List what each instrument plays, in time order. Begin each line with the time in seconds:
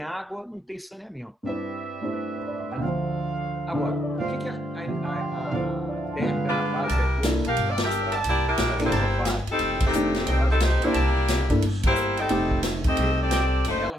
1.43 grand piano G2 G3 C4 D4, trumpet section G3 D5 E5
1.48 grand piano E4 B4
2.01 grand piano A3 D4 E4 G4 C5
2.13 trumpet section B4 D5
2.30 trumpet section G5
2.38 grand piano C5, trumpet section A5
2.48 grand piano D5, trumpet section B5
2.56 grand piano E5, trumpet section C6
2.65 trumpet section D6
2.71 grand piano G5, trumpet section E6
2.77 grand piano D2 D3
2.82 grand piano F3 E5, trumpet section A4 C5 D5 F5
2.88 grand piano C5
3.70 grand piano D3 E3 F5, trumpet section D5 E5
3.75 grand piano D4 A4
3.86 grand piano E5
4.03 grand piano D5
4.18 grand piano G2 D3 A3 F4 C5, trumpet section G4 C5 D5 F5
4.87 grand piano D3 F3 G4 E5
5.05 grand piano D6
5.13 grand piano C6
5.20 grand piano G5
5.29 grand piano F5
5.38 grand piano E5
5.47 grand piano D5
5.51 grand piano D2 D3 E3 F3, trumpet section A4 C5 D5 F5
5.56 grand piano C5
5.88 grand piano D5, trumpet section A5
5.97 grand piano E5
6.04 grand piano F5, trumpet section C6
6.13 grand piano A5
6.19 grand piano G2 D3 G#3 F4, trumpet section G4 G#4 B4 F5
6.23 grand piano B4
6.48 saxophone section G#3 D4 F4 B4
6.80 saxophone section G3 D4 E4 A#4
6.88 upright bass C2, trumpet section A#4 D5 E5 A5, ride
7.23 grand piano A#3 D4 E4 A4, snare, hi-hat pedal, ride
7.45 upright bass B1, saxophone section D4 G4 A#4 F5, ride
7.57 upright bass G1, ride
7.70 saxophone section D5
7.78 snare, ride
7.82 saxophone section D4 G4 A#4 E5
7.90 hi-hat pedal
8.12 trumpet section A#4 D5 E5 A5, ride
8.24 upright bass C2, saxophone section A#3 E4 D5, ride
8.28 saxophone section G4
8.48 saxophone section G3 D4 E4 A#4
8.57 upright bass A#1, snare, hi-hat pedal, ride
8.79 grand piano A#3 D4 E4 A4, ride
8.83 saxophone section A#3 E4 G4 C5
8.91 upright bass G1, trumpet section A#4 D5 E5 A5, ride
9.25 snare, hi-hat pedal, ride
9.46 saxophone section G3 D#4 A4, muted upright bass stroke, ride
9.51 saxophone section C4
9.59 upright bass F1, ride
9.80 kick, ride
9.86 saxophone section D#3 A3 C4 G4
9.93 grand piano A3 D4 D#4 G4, hi-hat pedal
10.14 snare, ride
10.27 upright bass C2, saxophone section D#3 A3 C4 G4, trumpet section A4 D5 D#5 G5, ride
10.50 saxophone section G3 C4 D#4 A4
10.60 saxophone section A3 D#4 G4 C5, snare, hi-hat pedal, ride
10.82 saxophone section A#3 E4 G4 D5, grand piano A#3 D4 E4 C5, ride
10.94 upright bass C2, trumpet section A#4 D5 E5 A5, ride
11.28 snare, hi-hat pedal, ride
11.49 upright bass G2, grand piano A#3 D4 E4 A4, kick, ride
11.62 upright bass G1, ride
11.83 saxophone section A#3 E4 G4 C5, kick, ride
11.95 hi-hat pedal
12.17 saxophone section G3 C4 D#4 A4, trumpet section A4 D5 D#5 G5, ride
12.29 upright bass F1, grand piano A3 C4 D#4 G4, ride
12.51 kick
12.63 snare, hi-hat pedal, ride
12.84 upright bass D#2, saxophone section C4 G4 A4 D#5, kick, ride
12.97 upright bass C2, ride
13.20 saxophone section C4 G4 A4 D5
13.31 trumpet section A4 D5 D#5 G5, snare, hi-hat pedal, ride
13.64 upright bass F#1, saxophone section A3 D#4 F#4 C5, ride